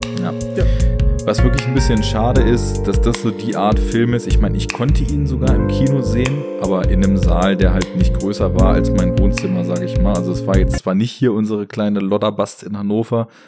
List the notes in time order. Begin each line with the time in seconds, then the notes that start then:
Already playing: A#2 A#3 G#4 C5 C#5
0.02 finger snap, closed hi-hat
0.41 muted fingered electric bass stroke, closed hi-hat
0.61 G#1, kick
0.80 A#1, kick, closed hi-hat
1.00 C#2, kick
1.19 closed hi-hat
1.38 A#1 C#4 F4, kick
1.58 F4 G#4, finger snap, closed hi-hat
1.77 C2 G4 A#4, kick
1.97 G1, closed hi-hat
2.17 G#1
2.31 G3 D4
2.36 G1 F4 A4, kick, closed hi-hat
2.41 A#4
2.75 closed hi-hat
2.94 kick
3.14 finger snap, closed hi-hat
3.52 closed hi-hat
3.72 kick
3.92 closed hi-hat
4.11 muted fingered electric bass stroke
4.30 A1, kick, closed hi-hat
4.69 finger snap, closed hi-hat
4.89 A#1, kick
5.09 D2, closed hi-hat
5.43 G3 D4
5.47 G1 F4 A4, kick, closed hi-hat
5.53 B4
5.59 C5
5.87 closed hi-hat
6.06 G1
6.25 finger snap, closed hi-hat
6.64 muted fingered electric bass stroke, closed hi-hat
6.84 F1, kick
7.04 closed hi-hat
7.23 kick
7.42 muted fingered electric bass stroke, closed hi-hat
7.62 G1, kick
7.81 finger snap, muted fingered electric bass stroke, closed hi-hat
8.01 A#1, kick
8.20 closed hi-hat
8.40 F1
8.54 A#2 A#3
8.59 A#1 C#4 G#4, kick, closed hi-hat
8.64 C5
8.98 closed hi-hat
9.18 kick
9.37 finger snap, closed hi-hat
9.76 closed hi-hat
9.96 kick
10.15 closed hi-hat
10.35 muted fingered electric bass stroke
10.54 C2, kick, closed hi-hat
10.74 C#4 F4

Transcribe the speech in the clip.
Ja. Ja. Was wirklich ein bisschen schade ist, dass das so die Art Film ist. Ich meine, ich konnte ihn sogar im Kino sehen, aber in einem Saal, der halt nicht größer war als mein Wohnzimmer, sage ich mal. Also es war jetzt zwar nicht hier unsere kleine Lodderbast in Hannover,